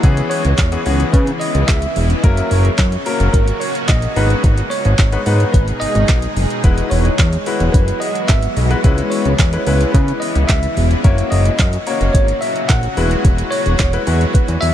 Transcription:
Already playing: G#3 B3
0.03 C#2 C#3 E3 B3 C#4 E4 G#4, kick, closed hi-hat
0.17 closed hi-hat
0.30 C#5, open hi-hat
0.45 C#2, closed hi-hat
0.58 E2, kick, snare, clap, closed hi-hat
0.72 E3 B3 C#4 G#4, closed hi-hat
0.86 C#2 E3 B3 C#4 G#4, open hi-hat
1.00 closed hi-hat
1.12 C#3 B4, kick, closed hi-hat
1.27 closed hi-hat
1.40 D#5, open hi-hat
1.55 C#2, closed hi-hat
1.67 C#2 E5, kick, snare, clap, closed hi-hat
1.82 closed hi-hat
1.96 E1, open hi-hat
2.10 closed hi-hat
2.23 F#1 A#2 F#3 A#3 C#4 F#4 A#4, kick, closed hi-hat
2.37 closed hi-hat
2.50 F#1 C#5, open hi-hat
2.65 closed hi-hat
2.78 F#2, kick, snare, clap, closed hi-hat
2.92 closed hi-hat
3.06 F#3 A#3 C#4 A#4, open hi-hat
3.20 F#1, closed hi-hat
3.33 G#1 A#4, kick, closed hi-hat
3.48 closed hi-hat
3.60 C#5, open hi-hat
3.75 closed hi-hat
3.88 A#1 D#5, kick, snare, clap, closed hi-hat
4.02 closed hi-hat
4.16 G#1 B2 D#3 G#3 B3 D#4 G#4 B4, open hi-hat
4.30 closed hi-hat
4.44 G#1, kick, closed hi-hat
4.58 closed hi-hat
4.70 C#5, open hi-hat
4.85 G#1, closed hi-hat
4.99 G#1, kick, snare, clap, closed hi-hat
5.12 G#3 B3 D#4 B4, closed hi-hat
5.26 G#2 G#3 B3 D#4 B4, open hi-hat
5.40 closed hi-hat
5.53 G#1 B4, kick, closed hi-hat
5.68 closed hi-hat
5.80 G#1 D#5, open hi-hat
5.95 G#1, closed hi-hat
6.09 B1, kick, snare, clap, closed hi-hat
6.22 closed hi-hat
6.36 F#1, open hi-hat
6.50 closed hi-hat
6.64 E1 E3 F#3 G#3 B3 E4 F#4 B4, kick, closed hi-hat
6.78 closed hi-hat
6.90 E1 C#5, open hi-hat
7.05 closed hi-hat
7.19 E2, kick, snare, clap, closed hi-hat
7.33 closed hi-hat
7.46 G#3 E4 F#4 B4, open hi-hat
7.60 E1, closed hi-hat
7.72 F#1 B4, kick, closed hi-hat
7.88 closed hi-hat
8.00 D#5, open hi-hat
8.15 closed hi-hat
8.28 G#1 E5, kick, snare, clap, closed hi-hat
8.43 closed hi-hat
8.57 B1, open hi-hat
8.70 G#3 E4 F#4 B4, closed hi-hat
8.84 C#2 C#3 E3 G#3 C#4 E4 B4, kick, closed hi-hat
8.98 closed hi-hat
9.10 C#5, open hi-hat
9.25 C#2, closed hi-hat
9.39 E2, kick, snare, clap, closed hi-hat
9.53 G#3 C#4 E4 B4, closed hi-hat
9.67 C#2 G#3 C#4 E4 B4, open hi-hat
9.81 closed hi-hat
9.92 C#3 B4, kick, closed hi-hat
10.08 closed hi-hat
10.20 D#5, open hi-hat
10.35 C#2, closed hi-hat
10.48 C#2 E5, kick, snare, clap, closed hi-hat
10.63 closed hi-hat
10.77 E1, open hi-hat
10.91 closed hi-hat
11.04 F#1 A#2 C#3 F#3 A#3 C#4 F#4 C#5, kick, closed hi-hat
11.18 closed hi-hat
11.30 F#1 D#5, open hi-hat
11.45 closed hi-hat
11.59 F#2, kick, snare, clap, closed hi-hat
11.73 closed hi-hat
11.87 A#3 C#4 F#4 C#5, open hi-hat
12.01 F#1, closed hi-hat
12.13 G#1 C#5, kick, closed hi-hat
12.28 closed hi-hat
12.41 E5, open hi-hat
12.56 closed hi-hat
12.68 A#1 F#5, kick, snare, clap, closed hi-hat
12.83 closed hi-hat
12.97 E1 E3 G#3 B3 E4 F#4 B4, open hi-hat
13.11 closed hi-hat
13.25 E1, kick, closed hi-hat
13.38 closed hi-hat
13.51 C#5, open hi-hat
13.66 E1, closed hi-hat
13.79 E1, kick, snare, clap, closed hi-hat
13.93 G#3 E4 F#4 B4, closed hi-hat
14.07 E2 G#3 E4 F#4 B4, open hi-hat
14.21 closed hi-hat
14.33 B4, kick, closed hi-hat
14.48 E2, closed hi-hat
14.61 E2 E5, open hi-hat

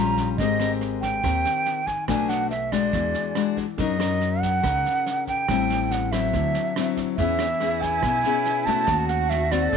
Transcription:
Already playing: A#1 A#2 G3 C#4 F4
0.00 A#5
0.17 kick, snare
0.37 G#1 G#3 C4 G4 D#5, kick, snare
0.41 A#4
0.60 C4 G4 A#4, cross-stick, snare
0.81 snare
1.01 G5, kick, snare
1.24 D#2 D#3 C4 G4 A#4, kick, cross-stick, snare
1.45 snare
1.66 snare
1.87 G#5, kick, snare
2.08 B1 B2 A3 D4 F#4 G#5, kick, cross-stick, snare
2.29 F#5, snare
2.50 E5, snare
2.72 G#3 D4 F#4 D5, kick, cross-stick, snare
2.93 E2 E3, kick, snare
3.14 snare
3.35 G#3 D4 F#4, cross-stick, snare
3.57 kick, snare
3.78 F#2 F#3 C#4 D#4 A#4 D#5, kick, snare
3.99 C#4 D#4 A#4, cross-stick, snare
4.21 snare
4.41 F#5, kick, snare
4.63 C#2 C#3 C#4 D#4 A#4, kick, cross-stick, snare
4.86 snare
5.06 snare
5.27 G5, kick, snare
5.48 A1 A2 G3 C4 E4, kick, cross-stick, snare
5.70 snare
5.91 F#5, snare
6.12 F#3 C4 E4 E5, kick, cross-stick, snare
6.33 D2 D3, kick, snare
6.55 snare
6.76 F#3 C4 E4, cross-stick, snare
6.97 kick, snare
7.17 E2 E3 B3 C#4 E4 G#4 E5, kick, snare
7.39 cross-stick, snare
7.60 B3 C#4 G#4, snare
7.81 G#5, kick, snare
8.03 B1 B2, kick, cross-stick, snare
8.24 B3 C#4 G#4, snare
8.46 snare
8.66 A3 C#4 F#4 A5, kick, snare
8.87 D#2 D#3 F#4, kick, cross-stick, snare
9.08 F#5, snare
9.30 E5, snare
9.51 C4 F#4 D5, kick, cross-stick, snare
9.71 D2 D3 A4, kick, snare

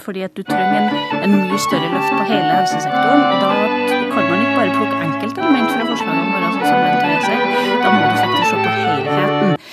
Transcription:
0.48 D2 D4 B4 F#5
0.69 D2 D4
0.88 D2 D4 B5
1.10 D2 D4 A4 A5
1.31 D2 D4
1.50 D2 D4 C#6
1.71 D2 C#4 G4 B5
1.91 D2 C#4 A5
2.11 D2 C#4
2.30 D2 D4 F#4 F#5
2.51 D2 D4
2.70 D2 D4
2.89 D2 C4 D5 F#5
3.31 B5
3.50 G2 B3 B4 A5
3.91 G5
4.11 A2 C#4 C#5 E5
5.39 E2 E4 G5
5.50 C#4
5.59 E4
5.69 C#4
5.80 E4 B5
5.91 C#4
5.98 F#2 A3 A4 A5
6.12 C#4
6.21 A3
6.30 C#4
6.41 A3 C#6
6.52 C#4
6.60 D2 D4 B4 F#5
6.72 B3
6.81 D4
6.93 B3
7.04 D4 A5
7.15 B3
7.22 E2 G3 G5
7.34 B3
7.43 G3
7.53 B3
7.63 G3 B5
7.74 B3
7.81 A2 F#4 F#5
7.95 D4
8.04 F#4
8.13 D4
8.23 F#4 B5
8.34 D4
8.42 A2 A4 A5
8.55 G4
8.64 A4 G5
8.75 G4
8.84 A4 F#5
8.96 G4 E5
9.06 D3 F#4 A4 D5
9.17 F#4
9.27 A4
9.40 F#4
9.49 A4

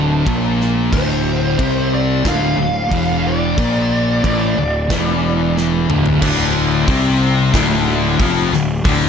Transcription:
Already playing: D1 D2 D3 A5
0.26 A#1 A#2 A#3, kick, crash
0.61 snare
0.92 D1 D2 D3 C5, kick, crash
1.58 C2 C3 C4, kick, crash
1.94 D5
2.25 D1 D2 D3 F5, kick, snare, crash
2.57 D1 D2
2.90 E1 E2 E3, kick, crash
3.27 D5
3.57 A#1 A#2 A#3, kick, crash
4.23 A1 A2 A3, kick, crash
4.56 D1 D2
4.90 E1 E2 E3, kick, snare, crash
5.58 snare
5.89 D1 D2 D3, mid tom
6.06 floor tom
6.22 D1 D2 D3, kick, crash
6.87 C2 C3 C4, kick, open hi-hat
7.54 D1 D2 D3, kick, snare, open hi-hat
8.20 F1 F2 F3, kick, open hi-hat
8.51 D1 D2, snare
8.85 D1 D2 D3, kick, open hi-hat

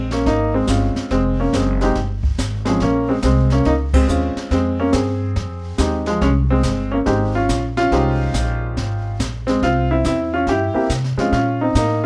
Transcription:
Already playing: A#1 C4
0.11 A#3 C#4, snare
0.25 G#1 A#3 D#4, brush sweep, kick, snare
0.54 G#3 C4
0.67 G1 G#3 C4 C#4 F4, kick, snare, hi-hat pedal
0.96 muted upright bass stroke, snare
1.10 F1 G#3 C4, brush sweep, kick, snare
1.40 A#3 C#4
1.53 F#1 G#3 C4, kick, snare, hi-hat pedal
1.81 G#3 C4 D#4 G4, snare
1.95 G1, brush sweep, kick, snare
2.23 kick
2.38 G#1, kick, snare, hi-hat pedal
2.65 F3 G#3 C4 C#4 G#4, snare
2.80 A#1 A#3 C#4, brush sweep, kick, snare
3.09 G#3 C4
3.22 C2 G#3 C4, kick, snare, hi-hat pedal
3.50 A#3 C#4, snare
3.65 C#2 A#3 D#4, brush sweep, kick, snare
3.94 G#3 C4, kick, crash
4.08 D#2 G#3 C4 C#4 F4, hi-hat pedal
4.36 muted upright bass stroke, snare
4.51 F2 G#3 C4, brush sweep, kick, snare
4.80 A#3 C#4
4.93 G2 C4 G#4, kick, snare, hi-hat pedal
5.36 F2, brush sweep, kick, snare
5.78 D#2 G#3 C4 D#4 G4, kick, snare, hi-hat pedal
6.06 F3 G#3, snare
6.21 C2 G#3 C#4, brush sweep, kick, snare
6.50 G#3 C4
6.63 G1, kick, snare, hi-hat pedal
6.91 A#3 C#4
7.06 G#1 G#3 C4 D#4 G4, brush sweep, kick, snare
7.35 C#4 F4
7.49 A#1, kick, snare, hi-hat pedal
7.77 C#4 F4, snare
7.92 C2 G#3 D#4 G4 C5, brush sweep, kick, snare
8.34 A#1, kick, snare, hi-hat pedal
8.77 G#1, brush sweep, kick, snare
9.19 A#1, kick, snare, hi-hat pedal
9.47 G#3 C4, snare
9.62 C2 C4 F4, brush sweep, kick, snare
9.91 C4 E4
10.04 E2 C4 E4, kick, snare, hi-hat pedal
10.34 C#4 F4
10.47 G2 G4, brush sweep, kick, snare
10.51 E4
10.74 A#3 C4 E4 G4, muted upright bass stroke
10.90 C3, kick, snare, hi-hat pedal
11.04 snare
11.17 G#3 C4 C#4 F4, muted upright bass stroke, snare
11.32 A#2 C#4 F4, brush sweep, kick, snare
11.61 C4 D#4
11.75 A2 A#3 D#4, kick, snare, hi-hat pedal

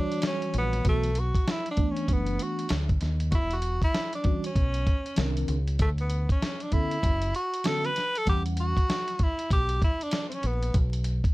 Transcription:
Already playing: E3 G3 D4 F#4 C#5
0.12 closed hi-hat
0.22 snare, closed hi-hat
0.27 C#4
0.42 closed hi-hat
0.54 A#1, closed hi-hat
0.58 B3
0.73 closed hi-hat
0.84 B1 E3 A3 B3 F#4, kick, closed hi-hat
0.88 A3
1.03 closed hi-hat
1.15 closed hi-hat
1.20 F#4
1.34 kick, closed hi-hat
1.48 E4, snare, closed hi-hat
1.66 closed hi-hat
1.71 D4
1.76 E3 A3 B3 D4, kick, closed hi-hat
1.91 C#4
1.97 closed hi-hat
2.08 F#1, kick, closed hi-hat
2.12 B3
2.27 closed hi-hat
2.39 F#4, closed hi-hat
2.59 closed hi-hat
2.69 D2, snare, closed hi-hat
2.89 kick, closed hi-hat
3.01 D#2, snare, closed hi-hat
3.20 closed hi-hat
3.31 E1 E4 F#4, kick, closed hi-hat
3.51 F#4, closed hi-hat
3.62 closed hi-hat
3.82 E4, kick, closed hi-hat
3.94 snare, closed hi-hat
4.13 D4, closed hi-hat
4.24 E3 G3 C#4 F#4, kick, closed hi-hat
4.44 C#4, closed hi-hat
4.55 B1, kick, closed hi-hat
4.74 closed hi-hat
4.87 kick, closed hi-hat
5.06 closed hi-hat
5.16 C2 D#3 C4 D4 A#4, snare, closed hi-hat
5.37 closed hi-hat
5.48 C#2, closed hi-hat
5.68 closed hi-hat
5.79 D2 A3, kick, closed hi-hat
5.98 B3, closed hi-hat
6.10 closed hi-hat
6.29 C#4, kick, closed hi-hat
6.42 snare, closed hi-hat
6.60 D4, closed hi-hat
6.71 D3 B3 C#4 E4 A4, kick, closed hi-hat
6.91 closed hi-hat
7.03 F#1, kick, closed hi-hat
7.22 closed hi-hat
7.35 F#4, closed hi-hat
7.54 closed hi-hat
7.64 D3 B3 C#4 F#4 A4, snare, closed hi-hat
7.85 B4, closed hi-hat
7.96 snare, closed hi-hat
8.15 A4, closed hi-hat
8.25 E2 E3 G3 C#4 G4 F#5, kick, closed hi-hat
8.46 closed hi-hat
8.57 F#4, closed hi-hat
8.77 kick, closed hi-hat
8.90 snare, closed hi-hat
9.08 closed hi-hat
9.19 E4, kick, closed hi-hat
9.39 closed hi-hat
9.51 B1 G4, kick, closed hi-hat
9.69 closed hi-hat
9.82 E4, kick, closed hi-hat
10.01 D4, closed hi-hat
10.11 snare, closed hi-hat
10.29 C4, closed hi-hat
10.34 C#4
10.43 A#1 B3, closed hi-hat
10.63 closed hi-hat
10.74 B1, kick, closed hi-hat
10.93 closed hi-hat
11.04 closed hi-hat
11.24 kick, closed hi-hat

